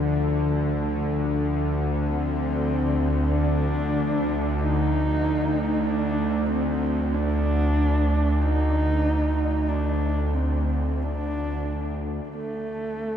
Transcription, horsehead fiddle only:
2.07 C4
3.34 D4
4.62 D#4
5.87 D4
6.50 C4
7.14 D4
8.42 D#4
9.68 D4
10.34 C4
11.02 D4
12.29 A3

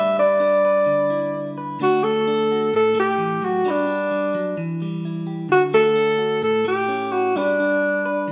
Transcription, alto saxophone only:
Already playing: E5
0.19 D5
1.83 F#4
2.04 A4
2.76 A4
3.00 G4
3.45 F#4
3.70 D4
5.52 F#4
5.74 A4
6.43 A4
6.68 G4
7.12 F#4
7.37 D4

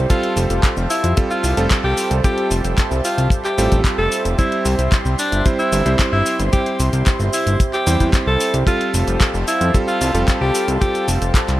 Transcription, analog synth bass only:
0.36 F1
0.50 F1
0.77 F1
1.04 F2
1.44 C2
1.57 F1
1.84 C2
2.11 C2
2.51 F1
2.64 F1
2.91 C2
3.18 C2
3.58 A1
3.72 A1
3.98 F1
4.25 F1
4.65 C2
4.79 C2
5.05 C2
5.32 G1
5.72 G1
5.86 C2
6.12 G1
6.39 G1
6.80 C2
6.93 C2
7.20 G1
7.47 G1
7.87 E2
8.01 E2
8.27 C2
8.54 C2
8.94 F1
9.07 F1
9.34 F1
9.61 F2
10.01 C2
10.14 F1
10.41 C2
10.68 C2
11.08 F1
11.21 F1
11.48 C2

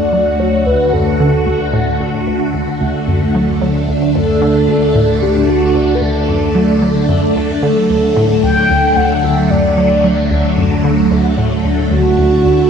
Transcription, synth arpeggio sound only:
0.13 F#3
0.40 F#3
0.66 D2
0.93 F#2
1.20 D3
1.47 D2
1.73 A2
2.00 D2
2.27 D2
2.54 D2
2.81 D2
3.08 F#2
3.35 F#3
3.62 F#3
3.88 D2
4.15 F#2
4.42 D3
4.68 D2
4.95 A2
5.22 D2
5.48 D2
5.75 D2
6.02 D2
6.28 F#2
6.55 F#3
6.82 F#3
7.09 F#2
7.36 D2
7.63 D3
7.90 D2
8.16 A2
8.43 D2
8.70 D2
8.97 D2
9.24 D2
9.51 F#2
9.77 F#3
10.04 F#3
10.31 D2
10.58 F#2
10.84 D3
11.11 D2
11.38 A2
11.64 D2
11.91 D2
12.18 D2
12.45 D2

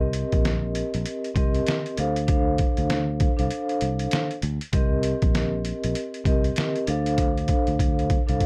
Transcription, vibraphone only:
Already playing: C4 G4 A#4 D#5
1.35 C4 G4 A#4 D#5
1.97 D4 A4 C5 F5
2.27 D4 A4 C5 F5
3.37 D4 A4 C5 F5
4.72 C4 G4 A#4 D#5
6.24 C4 G4 A#4 D#5
6.87 D4 A4 C5 F5
7.17 D4 A4 C5 F5
8.26 D4 A4 C5 F5

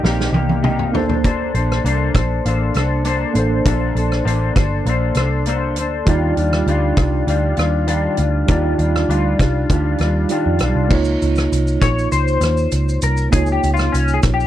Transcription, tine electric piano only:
Already playing: A#3 D#4 G4 D5
0.92 A#3 D4 A4
0.97 C5
3.34 A#3 D4 A4
3.38 C5
6.05 G3 D#4 F4
6.10 D5
8.46 G3 D#4 F4
8.52 D5
10.29 G3 D#4 F4 D5
10.89 A#3 D#4 F4
10.94 C#5
13.31 A#3 D#4 F4
13.36 C#5

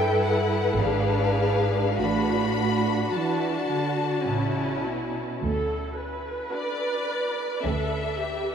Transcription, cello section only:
Already playing: G2
0.79 G#2
1.99 A2
3.14 E3
3.71 D3
4.27 C#3
4.84 B2
5.42 D2
7.64 D2

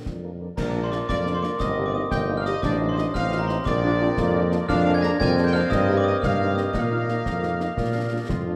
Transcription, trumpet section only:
0.24 D5
0.41 D5
0.56 A#4
0.84 C5
0.91 D5
1.08 D5
1.33 C5
1.43 D5
1.61 D#5
1.87 D5
1.94 D#5
2.11 G5
2.39 F5
2.46 D#5
2.64 D5
2.91 C5
2.98 D#5
3.16 F5
3.42 A#4
3.49 C5
3.66 D5
4.69 F5
4.96 G#5
5.03 A#5
5.21 G#5
5.47 G5
5.54 F5
5.71 D#5
5.99 D5
6.06 D#5
6.24 F5
6.58 D#5
6.76 F5
8.30 F4

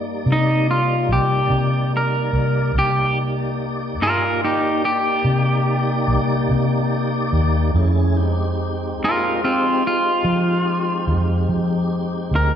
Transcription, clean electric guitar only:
0.32 D#4
0.71 F4
1.13 G4
1.97 A#4
2.79 G4
4.02 F4 A#4
4.44 D#4 G4
4.85 G4
9.04 F4 A#4
9.44 C4 F4
9.87 F4
12.36 A#4

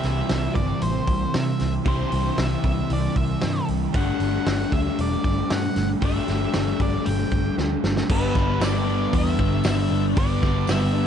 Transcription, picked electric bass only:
0.04 C2
0.30 C2
0.56 G1
0.82 A1
1.07 C2
1.35 C3
1.61 C2
1.86 C2
2.12 C2
2.38 C2
2.64 C2
2.90 C2
3.16 C2
3.43 G2
3.69 C2
3.95 G1
4.20 G1
4.47 G1
4.72 D2
4.99 E1
5.25 G1
5.51 G2
5.77 G1
6.02 G1
6.29 G1
6.56 G1
6.80 G1
7.07 G1
7.32 G1
7.58 D2
7.84 G1
8.10 G1
8.36 G1
8.60 G1
9.14 E2
9.39 G1
9.64 G1
9.91 G1
10.17 G1
10.43 G1
10.69 G1

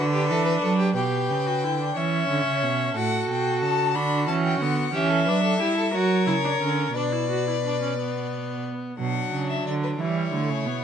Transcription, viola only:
Already playing: D4
0.96 G4
1.47 F#4
1.64 E4
1.80 D4
1.97 C#4
2.96 F#4
3.95 D4
4.28 C#4
4.61 B3
4.94 C#4
5.28 D4
5.60 E4
5.94 F#4
6.27 E4
6.44 D4
6.61 C#4
6.96 D4
7.13 E4
7.30 F#4
7.47 E4
7.65 D4
7.82 C#4
7.99 B3
9.00 F#3
10.00 G3
10.33 A3
10.66 B3

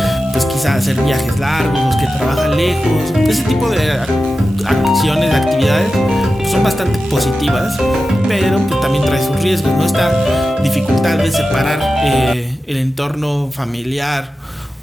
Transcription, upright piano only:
0.35 E4 G4 C5
0.97 E4 G4 C5
1.59 D4 G4 B4
2.21 D4 G4 B4
2.83 C4 F4 A4
3.45 C4 F4 A4
4.08 C4 E4 G4
4.69 C4 E4 G4
5.31 C4 E4 G4
5.93 C4 E4 G4
6.55 B3 D4 G4
7.16 B3 D4 G4
7.79 C4 D4 G4
8.40 C4 D4 G4
9.02 C4 E4 G4
9.64 C4 E4 G4
10.26 C4 E4 G4
10.88 C4 E4 G4
11.50 B3 D4 G4
12.12 B3 D4 G4

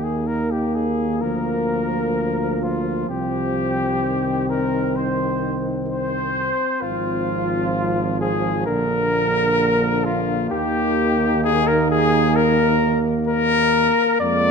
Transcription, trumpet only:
0.04 G#4
0.27 A#4
0.51 G4
0.75 G#4
1.21 A#4
2.63 F4
3.10 G4
4.49 A#4
4.96 C5
5.89 C5
6.82 F4
8.21 G#4
8.67 A#4
10.05 F4
10.50 G4
11.44 G#4
11.67 A#4
11.90 G#4
12.36 A#4
13.28 A#4
14.20 D5

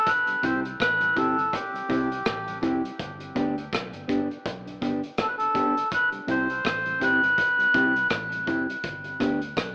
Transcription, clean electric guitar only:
0.43 C4 E4 G4
1.16 C4 E4 G4
1.89 C4 E4 G4
2.62 C4 E4 G4
3.35 B3 D4 G4
4.08 B3 D4 G4
4.81 B3 D4 G4
5.54 B3 D4 G4
6.27 C4 E4 G4
7.01 C4 E4 G4
7.74 C4 E4 G4
8.47 C4 E4 G4
9.20 B3 D4 G4

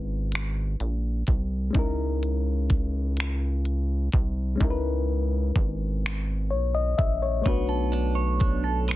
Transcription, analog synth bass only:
Already playing: G#1
0.80 A#1
1.28 C2
1.75 C#2
4.14 C2
4.61 C#2
5.56 G#1
6.51 B1
6.99 A#1
7.46 B1

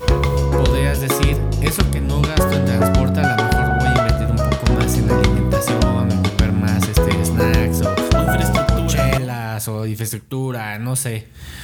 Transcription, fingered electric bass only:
0.08 C#2
1.23 G#1
1.80 C#2
2.37 F#2
3.52 C#2
4.09 C#2
4.66 B1
5.82 F#2
6.39 F#2
6.97 E2
8.12 B1
8.69 B1

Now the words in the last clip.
podrías decir, eso que no gasto en transporte, a lo mejor voy a invertir un poco más en alimentación en comprar más este snacks o, O infraestructura, o ¿no? chelas o infraestructura, no sé.